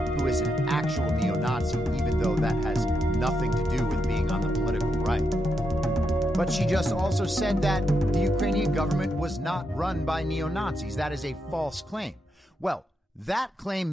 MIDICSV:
0, 0, Header, 1, 6, 480
1, 0, Start_track
1, 0, Key_signature, -6, "minor"
1, 0, Tempo, 512821
1, 901, Time_signature, 4, 2, 24, 8
1, 8581, Key_signature, -3, "minor"
1, 12902, End_track
2, 0, Start_track
2, 0, Title_t, "Synth texture"
2, 0, Program_c, 0, 99
2, 0, Note_on_c, 0, 77, 84
2, 8578, Note_on_c, 0, 75, 80
2, 8590, Note_off_c, 0, 77, 0
2, 12429, Note_off_c, 0, 75, 0
2, 12902, End_track
3, 0, Start_track
3, 0, Title_t, "Analog synth pad"
3, 0, Program_c, 1, 89
3, 0, Note_on_c, 1, 51, 78
3, 0, Note_on_c, 1, 63, 72
3, 0, Note_on_c, 1, 66, 75
3, 0, Note_on_c, 1, 75, 91
3, 888, Note_off_c, 1, 75, 0
3, 902, Note_on_c, 1, 70, 89
3, 4728, Note_off_c, 1, 70, 0
3, 4738, Note_on_c, 1, 73, 92
3, 6628, Note_off_c, 1, 51, 0
3, 6628, Note_off_c, 1, 63, 0
3, 6628, Note_off_c, 1, 66, 0
3, 6664, Note_off_c, 1, 73, 0
3, 6665, Note_on_c, 1, 55, 87
3, 6665, Note_on_c, 1, 65, 74
3, 6665, Note_on_c, 1, 71, 93
3, 6666, Note_on_c, 1, 62, 77
3, 8564, Note_off_c, 1, 55, 0
3, 8564, Note_off_c, 1, 65, 0
3, 8564, Note_off_c, 1, 71, 0
3, 8565, Note_off_c, 1, 62, 0
3, 8585, Note_on_c, 1, 48, 81
3, 8586, Note_on_c, 1, 67, 83
3, 8587, Note_on_c, 1, 60, 72
3, 8587, Note_on_c, 1, 63, 70
3, 10485, Note_off_c, 1, 67, 0
3, 10502, Note_on_c, 1, 65, 88
3, 12386, Note_off_c, 1, 48, 0
3, 12387, Note_off_c, 1, 60, 0
3, 12387, Note_off_c, 1, 63, 0
3, 12403, Note_off_c, 1, 65, 0
3, 12902, End_track
4, 0, Start_track
4, 0, Title_t, "Synth arpeggio sound"
4, 0, Program_c, 2, 84
4, 61, Note_on_c, 2, 39, 74
4, 121, Note_off_c, 2, 39, 0
4, 181, Note_on_c, 2, 39, 79
4, 241, Note_off_c, 2, 39, 0
4, 302, Note_on_c, 2, 39, 78
4, 338, Note_off_c, 2, 39, 0
4, 422, Note_on_c, 2, 46, 85
4, 481, Note_off_c, 2, 46, 0
4, 543, Note_on_c, 2, 49, 76
4, 602, Note_off_c, 2, 49, 0
4, 663, Note_on_c, 2, 51, 77
4, 698, Note_off_c, 2, 51, 0
4, 782, Note_on_c, 2, 51, 102
4, 842, Note_off_c, 2, 51, 0
4, 902, Note_on_c, 2, 39, 83
4, 961, Note_off_c, 2, 39, 0
4, 1025, Note_on_c, 2, 39, 77
4, 1083, Note_off_c, 2, 39, 0
4, 1143, Note_on_c, 2, 54, 77
4, 1231, Note_off_c, 2, 54, 0
4, 1260, Note_on_c, 2, 51, 73
4, 1320, Note_off_c, 2, 51, 0
4, 1381, Note_on_c, 2, 46, 84
4, 1470, Note_off_c, 2, 46, 0
4, 1501, Note_on_c, 2, 39, 76
4, 1537, Note_off_c, 2, 39, 0
4, 1619, Note_on_c, 2, 46, 102
4, 1680, Note_off_c, 2, 46, 0
4, 1741, Note_on_c, 2, 39, 80
4, 1777, Note_off_c, 2, 39, 0
4, 1858, Note_on_c, 2, 39, 81
4, 1919, Note_off_c, 2, 39, 0
4, 1979, Note_on_c, 2, 39, 77
4, 2040, Note_off_c, 2, 39, 0
4, 2099, Note_on_c, 2, 54, 78
4, 2189, Note_off_c, 2, 54, 0
4, 2220, Note_on_c, 2, 51, 78
4, 2280, Note_off_c, 2, 51, 0
4, 2339, Note_on_c, 2, 46, 88
4, 2430, Note_off_c, 2, 46, 0
4, 2460, Note_on_c, 2, 39, 79
4, 2496, Note_off_c, 2, 39, 0
4, 2580, Note_on_c, 2, 46, 101
4, 2641, Note_off_c, 2, 46, 0
4, 2701, Note_on_c, 2, 39, 77
4, 2737, Note_off_c, 2, 39, 0
4, 2822, Note_on_c, 2, 39, 84
4, 2881, Note_off_c, 2, 39, 0
4, 2940, Note_on_c, 2, 39, 73
4, 3001, Note_off_c, 2, 39, 0
4, 3061, Note_on_c, 2, 54, 75
4, 3151, Note_off_c, 2, 54, 0
4, 3182, Note_on_c, 2, 51, 76
4, 3241, Note_off_c, 2, 51, 0
4, 3302, Note_on_c, 2, 46, 86
4, 3391, Note_off_c, 2, 46, 0
4, 3423, Note_on_c, 2, 39, 77
4, 3458, Note_off_c, 2, 39, 0
4, 3543, Note_on_c, 2, 46, 106
4, 3602, Note_off_c, 2, 46, 0
4, 3663, Note_on_c, 2, 39, 78
4, 3698, Note_off_c, 2, 39, 0
4, 3783, Note_on_c, 2, 39, 82
4, 3842, Note_off_c, 2, 39, 0
4, 3903, Note_on_c, 2, 39, 77
4, 3962, Note_off_c, 2, 39, 0
4, 4023, Note_on_c, 2, 54, 75
4, 4111, Note_off_c, 2, 54, 0
4, 4140, Note_on_c, 2, 51, 77
4, 4200, Note_off_c, 2, 51, 0
4, 4259, Note_on_c, 2, 46, 85
4, 4350, Note_off_c, 2, 46, 0
4, 4379, Note_on_c, 2, 39, 81
4, 4416, Note_off_c, 2, 39, 0
4, 4500, Note_on_c, 2, 46, 103
4, 4560, Note_off_c, 2, 46, 0
4, 4621, Note_on_c, 2, 39, 74
4, 4657, Note_off_c, 2, 39, 0
4, 4742, Note_on_c, 2, 39, 85
4, 4801, Note_off_c, 2, 39, 0
4, 4862, Note_on_c, 2, 39, 74
4, 4921, Note_off_c, 2, 39, 0
4, 4984, Note_on_c, 2, 54, 77
4, 5072, Note_off_c, 2, 54, 0
4, 5102, Note_on_c, 2, 51, 75
4, 5161, Note_off_c, 2, 51, 0
4, 5222, Note_on_c, 2, 46, 81
4, 5311, Note_off_c, 2, 46, 0
4, 5342, Note_on_c, 2, 39, 71
4, 5377, Note_off_c, 2, 39, 0
4, 5460, Note_on_c, 2, 46, 106
4, 5521, Note_off_c, 2, 46, 0
4, 5581, Note_on_c, 2, 39, 79
4, 5617, Note_off_c, 2, 39, 0
4, 5699, Note_on_c, 2, 39, 85
4, 5760, Note_off_c, 2, 39, 0
4, 5818, Note_on_c, 2, 39, 71
4, 5879, Note_off_c, 2, 39, 0
4, 5939, Note_on_c, 2, 54, 82
4, 6030, Note_off_c, 2, 54, 0
4, 6061, Note_on_c, 2, 51, 79
4, 6121, Note_off_c, 2, 51, 0
4, 6180, Note_on_c, 2, 46, 84
4, 6270, Note_off_c, 2, 46, 0
4, 6300, Note_on_c, 2, 39, 81
4, 6337, Note_off_c, 2, 39, 0
4, 6418, Note_on_c, 2, 46, 101
4, 6479, Note_off_c, 2, 46, 0
4, 6540, Note_on_c, 2, 39, 78
4, 6576, Note_off_c, 2, 39, 0
4, 6658, Note_on_c, 2, 43, 82
4, 6719, Note_off_c, 2, 43, 0
4, 6781, Note_on_c, 2, 43, 75
4, 6841, Note_off_c, 2, 43, 0
4, 6901, Note_on_c, 2, 59, 77
4, 6991, Note_off_c, 2, 59, 0
4, 7021, Note_on_c, 2, 55, 78
4, 7081, Note_off_c, 2, 55, 0
4, 7140, Note_on_c, 2, 50, 84
4, 7230, Note_off_c, 2, 50, 0
4, 7260, Note_on_c, 2, 43, 77
4, 7296, Note_off_c, 2, 43, 0
4, 7380, Note_on_c, 2, 50, 107
4, 7441, Note_off_c, 2, 50, 0
4, 7501, Note_on_c, 2, 43, 79
4, 7537, Note_off_c, 2, 43, 0
4, 7622, Note_on_c, 2, 43, 83
4, 7681, Note_off_c, 2, 43, 0
4, 7744, Note_on_c, 2, 43, 73
4, 7802, Note_off_c, 2, 43, 0
4, 7864, Note_on_c, 2, 59, 76
4, 7952, Note_off_c, 2, 59, 0
4, 7986, Note_on_c, 2, 55, 78
4, 8043, Note_off_c, 2, 55, 0
4, 8106, Note_on_c, 2, 50, 86
4, 8193, Note_off_c, 2, 50, 0
4, 8227, Note_on_c, 2, 43, 79
4, 8260, Note_off_c, 2, 43, 0
4, 8346, Note_on_c, 2, 50, 101
4, 8403, Note_off_c, 2, 50, 0
4, 8469, Note_on_c, 2, 43, 77
4, 8501, Note_off_c, 2, 43, 0
4, 8588, Note_on_c, 2, 36, 80
4, 8644, Note_off_c, 2, 36, 0
4, 8707, Note_on_c, 2, 36, 74
4, 8764, Note_off_c, 2, 36, 0
4, 8828, Note_on_c, 2, 51, 68
4, 8914, Note_off_c, 2, 51, 0
4, 8944, Note_on_c, 2, 48, 73
4, 9002, Note_off_c, 2, 48, 0
4, 9065, Note_on_c, 2, 43, 78
4, 9152, Note_off_c, 2, 43, 0
4, 9185, Note_on_c, 2, 36, 68
4, 9219, Note_off_c, 2, 36, 0
4, 9306, Note_on_c, 2, 43, 94
4, 9363, Note_off_c, 2, 43, 0
4, 9426, Note_on_c, 2, 36, 72
4, 9460, Note_off_c, 2, 36, 0
4, 9544, Note_on_c, 2, 36, 76
4, 9603, Note_off_c, 2, 36, 0
4, 9662, Note_on_c, 2, 36, 67
4, 9721, Note_off_c, 2, 36, 0
4, 9783, Note_on_c, 2, 51, 74
4, 9871, Note_off_c, 2, 51, 0
4, 9903, Note_on_c, 2, 48, 75
4, 9962, Note_off_c, 2, 48, 0
4, 10022, Note_on_c, 2, 43, 77
4, 10111, Note_off_c, 2, 43, 0
4, 10142, Note_on_c, 2, 36, 73
4, 10177, Note_off_c, 2, 36, 0
4, 10262, Note_on_c, 2, 43, 93
4, 10321, Note_off_c, 2, 43, 0
4, 10380, Note_on_c, 2, 36, 69
4, 10417, Note_off_c, 2, 36, 0
4, 10502, Note_on_c, 2, 36, 77
4, 10561, Note_off_c, 2, 36, 0
4, 10622, Note_on_c, 2, 36, 69
4, 10681, Note_off_c, 2, 36, 0
4, 10742, Note_on_c, 2, 51, 70
4, 10831, Note_off_c, 2, 51, 0
4, 10859, Note_on_c, 2, 48, 71
4, 10920, Note_off_c, 2, 48, 0
4, 10980, Note_on_c, 2, 43, 77
4, 11070, Note_off_c, 2, 43, 0
4, 11100, Note_on_c, 2, 36, 66
4, 11136, Note_off_c, 2, 36, 0
4, 11221, Note_on_c, 2, 43, 93
4, 11281, Note_off_c, 2, 43, 0
4, 11341, Note_on_c, 2, 36, 75
4, 11377, Note_off_c, 2, 36, 0
4, 11464, Note_on_c, 2, 36, 75
4, 11523, Note_off_c, 2, 36, 0
4, 11584, Note_on_c, 2, 36, 68
4, 11642, Note_off_c, 2, 36, 0
4, 11706, Note_on_c, 2, 51, 69
4, 11793, Note_off_c, 2, 51, 0
4, 11824, Note_on_c, 2, 48, 73
4, 11882, Note_off_c, 2, 48, 0
4, 11945, Note_on_c, 2, 43, 77
4, 12033, Note_off_c, 2, 43, 0
4, 12065, Note_on_c, 2, 36, 68
4, 12099, Note_off_c, 2, 36, 0
4, 12184, Note_on_c, 2, 43, 89
4, 12242, Note_off_c, 2, 43, 0
4, 12902, End_track
5, 0, Start_track
5, 0, Title_t, "Sub bass"
5, 0, Program_c, 3, 38
5, 0, Note_on_c, 3, 27, 85
5, 877, Note_off_c, 3, 27, 0
5, 902, Note_on_c, 3, 27, 86
5, 6638, Note_off_c, 3, 27, 0
5, 6662, Note_on_c, 3, 31, 91
5, 8558, Note_off_c, 3, 31, 0
5, 8581, Note_on_c, 3, 36, 82
5, 12397, Note_off_c, 3, 36, 0
5, 12902, End_track
6, 0, Start_track
6, 0, Title_t, "Drums"
6, 62, Note_on_c, 9, 42, 42
6, 156, Note_off_c, 9, 42, 0
6, 180, Note_on_c, 9, 42, 94
6, 273, Note_off_c, 9, 42, 0
6, 301, Note_on_c, 9, 42, 38
6, 394, Note_off_c, 9, 42, 0
6, 422, Note_on_c, 9, 42, 66
6, 516, Note_off_c, 9, 42, 0
6, 542, Note_on_c, 9, 42, 40
6, 635, Note_off_c, 9, 42, 0
6, 661, Note_on_c, 9, 42, 87
6, 755, Note_off_c, 9, 42, 0
6, 783, Note_on_c, 9, 42, 41
6, 876, Note_off_c, 9, 42, 0
6, 902, Note_on_c, 9, 42, 69
6, 996, Note_off_c, 9, 42, 0
6, 1022, Note_on_c, 9, 42, 39
6, 1116, Note_off_c, 9, 42, 0
6, 1143, Note_on_c, 9, 42, 90
6, 1236, Note_off_c, 9, 42, 0
6, 1262, Note_on_c, 9, 42, 38
6, 1355, Note_off_c, 9, 42, 0
6, 1381, Note_on_c, 9, 42, 63
6, 1475, Note_off_c, 9, 42, 0
6, 1502, Note_on_c, 9, 42, 39
6, 1596, Note_off_c, 9, 42, 0
6, 1621, Note_on_c, 9, 42, 88
6, 1621, Note_on_c, 9, 48, 52
6, 1715, Note_off_c, 9, 42, 0
6, 1715, Note_off_c, 9, 48, 0
6, 1742, Note_on_c, 9, 42, 38
6, 1742, Note_on_c, 9, 48, 52
6, 1835, Note_off_c, 9, 42, 0
6, 1835, Note_off_c, 9, 48, 0
6, 1861, Note_on_c, 9, 42, 68
6, 1955, Note_off_c, 9, 42, 0
6, 1983, Note_on_c, 9, 42, 42
6, 2076, Note_off_c, 9, 42, 0
6, 2100, Note_on_c, 9, 42, 87
6, 2194, Note_off_c, 9, 42, 0
6, 2222, Note_on_c, 9, 42, 39
6, 2222, Note_on_c, 9, 48, 55
6, 2316, Note_off_c, 9, 42, 0
6, 2316, Note_off_c, 9, 48, 0
6, 2340, Note_on_c, 9, 42, 67
6, 2434, Note_off_c, 9, 42, 0
6, 2460, Note_on_c, 9, 42, 39
6, 2553, Note_off_c, 9, 42, 0
6, 2580, Note_on_c, 9, 42, 90
6, 2580, Note_on_c, 9, 48, 67
6, 2674, Note_off_c, 9, 42, 0
6, 2674, Note_off_c, 9, 48, 0
6, 2699, Note_on_c, 9, 42, 39
6, 2793, Note_off_c, 9, 42, 0
6, 2819, Note_on_c, 9, 42, 62
6, 2913, Note_off_c, 9, 42, 0
6, 2940, Note_on_c, 9, 42, 40
6, 3033, Note_off_c, 9, 42, 0
6, 3060, Note_on_c, 9, 42, 90
6, 3154, Note_off_c, 9, 42, 0
6, 3181, Note_on_c, 9, 42, 37
6, 3274, Note_off_c, 9, 42, 0
6, 3300, Note_on_c, 9, 42, 67
6, 3394, Note_off_c, 9, 42, 0
6, 3421, Note_on_c, 9, 42, 38
6, 3514, Note_off_c, 9, 42, 0
6, 3541, Note_on_c, 9, 42, 87
6, 3541, Note_on_c, 9, 48, 52
6, 3635, Note_off_c, 9, 42, 0
6, 3635, Note_off_c, 9, 48, 0
6, 3661, Note_on_c, 9, 42, 38
6, 3661, Note_on_c, 9, 48, 53
6, 3755, Note_off_c, 9, 42, 0
6, 3755, Note_off_c, 9, 48, 0
6, 3781, Note_on_c, 9, 42, 63
6, 3875, Note_off_c, 9, 42, 0
6, 3902, Note_on_c, 9, 42, 40
6, 3995, Note_off_c, 9, 42, 0
6, 4019, Note_on_c, 9, 42, 85
6, 4113, Note_off_c, 9, 42, 0
6, 4141, Note_on_c, 9, 42, 37
6, 4235, Note_off_c, 9, 42, 0
6, 4262, Note_on_c, 9, 42, 63
6, 4355, Note_off_c, 9, 42, 0
6, 4382, Note_on_c, 9, 42, 37
6, 4475, Note_off_c, 9, 42, 0
6, 4498, Note_on_c, 9, 42, 90
6, 4592, Note_off_c, 9, 42, 0
6, 4620, Note_on_c, 9, 42, 39
6, 4713, Note_off_c, 9, 42, 0
6, 4737, Note_on_c, 9, 42, 66
6, 4831, Note_off_c, 9, 42, 0
6, 4859, Note_on_c, 9, 42, 38
6, 4953, Note_off_c, 9, 42, 0
6, 4977, Note_on_c, 9, 42, 87
6, 5071, Note_off_c, 9, 42, 0
6, 5099, Note_on_c, 9, 42, 36
6, 5193, Note_off_c, 9, 42, 0
6, 5221, Note_on_c, 9, 42, 64
6, 5315, Note_off_c, 9, 42, 0
6, 5340, Note_on_c, 9, 42, 36
6, 5433, Note_off_c, 9, 42, 0
6, 5461, Note_on_c, 9, 42, 89
6, 5461, Note_on_c, 9, 48, 53
6, 5555, Note_off_c, 9, 42, 0
6, 5555, Note_off_c, 9, 48, 0
6, 5579, Note_on_c, 9, 42, 37
6, 5579, Note_on_c, 9, 48, 53
6, 5673, Note_off_c, 9, 42, 0
6, 5673, Note_off_c, 9, 48, 0
6, 5700, Note_on_c, 9, 42, 65
6, 5794, Note_off_c, 9, 42, 0
6, 5821, Note_on_c, 9, 42, 40
6, 5914, Note_off_c, 9, 42, 0
6, 5943, Note_on_c, 9, 42, 85
6, 6036, Note_off_c, 9, 42, 0
6, 6062, Note_on_c, 9, 42, 36
6, 6062, Note_on_c, 9, 48, 52
6, 6156, Note_off_c, 9, 42, 0
6, 6156, Note_off_c, 9, 48, 0
6, 6184, Note_on_c, 9, 42, 61
6, 6277, Note_off_c, 9, 42, 0
6, 6302, Note_on_c, 9, 42, 37
6, 6396, Note_off_c, 9, 42, 0
6, 6422, Note_on_c, 9, 42, 90
6, 6422, Note_on_c, 9, 48, 70
6, 6515, Note_off_c, 9, 42, 0
6, 6515, Note_off_c, 9, 48, 0
6, 6546, Note_on_c, 9, 42, 38
6, 6639, Note_off_c, 9, 42, 0
6, 6663, Note_on_c, 9, 42, 66
6, 6757, Note_off_c, 9, 42, 0
6, 6784, Note_on_c, 9, 42, 38
6, 6878, Note_off_c, 9, 42, 0
6, 6904, Note_on_c, 9, 42, 85
6, 6997, Note_off_c, 9, 42, 0
6, 7024, Note_on_c, 9, 42, 38
6, 7117, Note_off_c, 9, 42, 0
6, 7140, Note_on_c, 9, 42, 63
6, 7234, Note_off_c, 9, 42, 0
6, 7260, Note_on_c, 9, 42, 37
6, 7354, Note_off_c, 9, 42, 0
6, 7379, Note_on_c, 9, 42, 85
6, 7379, Note_on_c, 9, 48, 56
6, 7473, Note_off_c, 9, 42, 0
6, 7473, Note_off_c, 9, 48, 0
6, 7501, Note_on_c, 9, 42, 37
6, 7501, Note_on_c, 9, 48, 55
6, 7594, Note_off_c, 9, 42, 0
6, 7594, Note_off_c, 9, 48, 0
6, 7619, Note_on_c, 9, 42, 65
6, 7712, Note_off_c, 9, 42, 0
6, 7738, Note_on_c, 9, 42, 41
6, 7832, Note_off_c, 9, 42, 0
6, 7858, Note_on_c, 9, 42, 89
6, 7952, Note_off_c, 9, 42, 0
6, 7979, Note_on_c, 9, 42, 38
6, 8073, Note_off_c, 9, 42, 0
6, 8099, Note_on_c, 9, 42, 64
6, 8193, Note_off_c, 9, 42, 0
6, 8220, Note_on_c, 9, 42, 40
6, 8314, Note_off_c, 9, 42, 0
6, 8341, Note_on_c, 9, 42, 85
6, 8435, Note_off_c, 9, 42, 0
6, 8462, Note_on_c, 9, 42, 39
6, 8555, Note_off_c, 9, 42, 0
6, 12902, End_track
0, 0, End_of_file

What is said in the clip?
who is an actual neo Nazi, even though that has nothing to do with being on the political right. But she just also said that the Ukrainian government was not run by neo Nazis. That is a false claim. Well, that claim